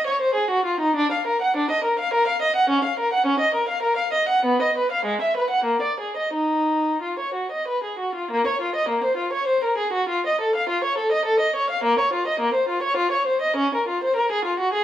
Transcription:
0.07 0.20 C#5 medium
0.21 0.35 C5 medium
0.34 0.48 G#4 medium
0.50 0.64 F#4 medium
0.65 0.79 F4 medium
0.80 0.94 D#4 medium
0.96 1.10 D4 medium
1.12 1.25 F5 medium
1.27 1.40 A#4 medium
1.42 1.55 F#5 medium
1.56 1.69 D4 medium
1.70 1.84 D#5 medium
1.84 1.98 A#4 medium
1.99 2.12 F5 medium
2.14 2.27 A#4 medium
2.27 2.41 F5 medium
2.42 2.55 D#5 medium
2.56 2.69 F#5 medium
2.69 2.83 C#4 medium
2.84 2.97 F5 medium
2.99 3.12 A#4 medium
3.13 3.26 F#5 medium
3.26 3.40 C#4 medium
3.40 3.54 D#5 medium
3.54 3.68 A#4 medium
3.68 3.83 F5 medium
3.82 3.97 A#4 medium
3.96 4.12 F5 medium
4.13 4.29 D#5 medium
4.29 4.45 F#5 medium
4.45 4.61 B3 medium
4.62 4.76 D#5 medium
4.78 4.91 B4 medium
4.92 5.06 F5 medium
5.05 5.19 G#3 medium
5.21 5.35 E5 medium
5.37 5.50 B4 medium
5.50 5.65 F#5 medium
5.64 5.80 A#3 medium
5.82 5.97 D5 medium
6.00 6.15 G#4 soft
6.17 6.33 D#5 medium
6.33 7.00 D#4 medium
7.02 7.18 F4 medium
7.19 7.35 C#5 medium
7.34 7.50 F#4 soft
7.52 7.67 D#5 medium
7.68 7.83 B4 medium
7.84 7.99 G#4 soft
7.99 8.14 F#4 soft
8.15 8.30 F4 medium
8.31 8.45 A#3 medium
8.47 8.60 C#5 medium
8.61 8.75 F4 medium
8.75 8.89 D#5 medium
8.89 9.02 A#3 medium
9.04 9.17 C5 medium
9.17 9.31 F4 medium
9.33 9.46 C#5 medium
9.47 9.61 C5 medium
9.64 9.78 A#4 medium
9.78 9.92 G#4 medium
9.93 10.08 F#4 medium
10.09 10.24 F4 medium
10.26 10.40 D#5 medium
10.41 10.54 A4 medium
10.55 10.69 F5 medium
10.69 10.83 F4 medium
10.84 10.98 C#5 medium
10.98 11.12 A4 medium
11.12 11.26 D#5 medium
11.25 11.40 A4 medium
11.40 11.55 D#5 medium
11.56 11.70 C#5 medium
11.70 11.84 F5 medium
11.84 11.98 A#3 medium
11.99 12.13 C#5 medium
12.13 12.27 F4 medium
12.27 12.42 D#5 medium
12.40 12.55 A#3 medium
12.54 12.69 C5 medium
12.68 12.83 F4 medium
12.83 12.97 C#5 medium
12.97 13.12 F4 medium
13.11 13.27 C#5 medium
13.26 13.42 C5 medium
13.41 13.57 D#5 medium
13.56 13.72 C#4 medium
13.75 13.88 A#4 medium
13.88 14.02 F4 medium
14.04 14.17 C5 medium
14.16 14.30 A#4 medium
14.32 14.45 G#4 medium
14.45 14.59 F4 medium
14.59 14.73 F#4 medium
14.73 14.84 G#4 medium

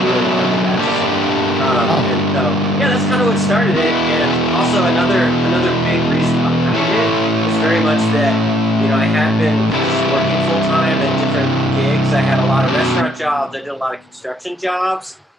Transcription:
0.04 0.76 B1 medium
0.04 0.77 F#2 medium
0.04 0.77 B2 medium
0.04 0.78 F#3 medium
0.04 0.78 D4 medium
0.77 3.74 G2 medium
0.77 3.74 D3 medium
0.77 3.74 G3 medium
0.77 3.75 A#3 medium
0.77 3.75 D4 medium
0.77 3.75 G4 medium
3.75 6.71 E2 medium
3.75 6.71 B2 medium
3.75 6.74 E3 medium
3.75 6.72 G#3 medium
3.75 6.72 B3 medium
3.75 6.76 E4 medium
6.73 9.69 A2 medium
6.73 9.69 E3 medium
6.73 9.69 A3 loud
6.73 9.70 C#4 loud
6.73 9.70 E4 medium
6.73 9.70 A4 medium
9.71 12.65 C2 medium
9.71 12.66 G2 medium
9.71 12.66 C3 medium
9.71 12.66 E3 medium
9.71 12.67 E4 medium
12.67 12.97 B1 medium
12.67 12.97 F#2 medium
12.67 12.97 B2 medium
12.67 12.98 F#3 loud
12.67 12.98 D4 medium

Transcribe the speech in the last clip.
brewing larger batches in. Um, oh. And so, yeah, that's kind of what started it. And also another another big reason behind it was very much that you know I had been kind of just working full time at different gigs. I had a lot of restaurant jobs. I did a lot of construction jobs,